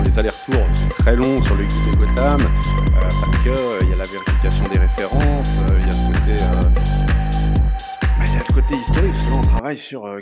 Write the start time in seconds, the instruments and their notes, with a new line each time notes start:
Already playing: string section G5
0.06 kick, closed hi-hat
0.29 open hi-hat
0.44 closed hi-hat
0.53 kick, clap, closed hi-hat
0.64 fm bass G1, string section C6
0.76 open hi-hat
0.83 closed hi-hat
0.91 cross-stick, closed hi-hat
0.99 kick, closed hi-hat
1.23 cross-stick, open hi-hat
1.37 fm bass G1, closed hi-hat
1.46 fm bass G#1, kick, clap, closed hi-hat
1.70 open hi-hat
1.84 closed hi-hat
1.93 fm bass A#1, kick, closed hi-hat
2.08 clap
2.17 open hi-hat
2.31 closed hi-hat
2.40 fm bass G1, kick, clap, closed hi-hat
2.63 fm bass G1, open hi-hat
2.71 closed hi-hat
2.78 cross-stick, closed hi-hat
2.87 kick, closed hi-hat
3.01 fm bass G1, cross-stick
3.10 open hi-hat
3.25 fm bass G#1, closed hi-hat
3.34 kick, clap, open hi-hat
3.57 open hi-hat
3.72 closed hi-hat
3.81 fm bass G1, kick, closed hi-hat
4.04 open hi-hat
4.19 closed hi-hat
4.27 kick, clap, closed hi-hat
4.39 fm bass G1, string section G5
4.51 open hi-hat
4.58 closed hi-hat
4.65 cross-stick, closed hi-hat
4.74 kick, closed hi-hat
4.98 cross-stick, open hi-hat
5.12 fm bass G1, closed hi-hat
5.21 kick, clap, closed hi-hat
5.45 open hi-hat
5.59 closed hi-hat
5.68 fm bass A#1, kick, closed hi-hat
5.83 clap
5.92 open hi-hat
6.06 closed hi-hat
6.15 fm bass G1, kick, clap, closed hi-hat
6.38 fm bass A#1, open hi-hat
6.46 closed hi-hat
6.53 cross-stick, closed hi-hat
6.62 kick, closed hi-hat
6.76 fm bass G1, cross-stick
6.85 open hi-hat
7.00 closed hi-hat
7.09 fm bass G#1, kick, clap, open hi-hat
7.32 open hi-hat
7.47 closed hi-hat
7.56 kick, closed hi-hat
7.79 open hi-hat
7.94 closed hi-hat
8.02 kick, clap, closed hi-hat
8.14 fm bass G1, string section A#5
8.26 open hi-hat
8.33 closed hi-hat
8.40 cross-stick, closed hi-hat
8.49 kick, closed hi-hat
8.73 cross-stick, open hi-hat
8.87 fm bass G1, closed hi-hat
8.96 fm bass G#1, kick, clap, closed hi-hat
9.20 open hi-hat
9.34 closed hi-hat
9.43 fm bass A#1, kick, closed hi-hat